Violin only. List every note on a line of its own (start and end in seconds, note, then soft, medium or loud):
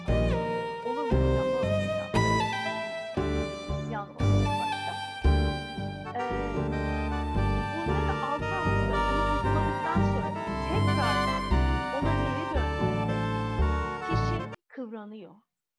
0.08 0.35 D#5 medium
0.33 0.85 A#4 loud
0.85 1.12 A#4 medium
1.11 1.64 C5 loud
1.63 2.01 D#5 loud
2.15 2.42 B5 loud
2.40 2.54 A5 loud
2.53 2.68 G5 loud
2.66 3.17 E5 loud
3.17 3.91 D5 loud
4.20 4.48 D5 loud
4.46 4.74 A5 loud
4.72 5.23 G5 loud
5.24 6.00 G5 medium
6.30 8.41 A5 medium
8.39 10.49 A#5 medium
10.47 11.52 C6 loud
11.51 12.47 A#5 medium
12.48 12.56 A#5 medium
12.55 14.38 A5 medium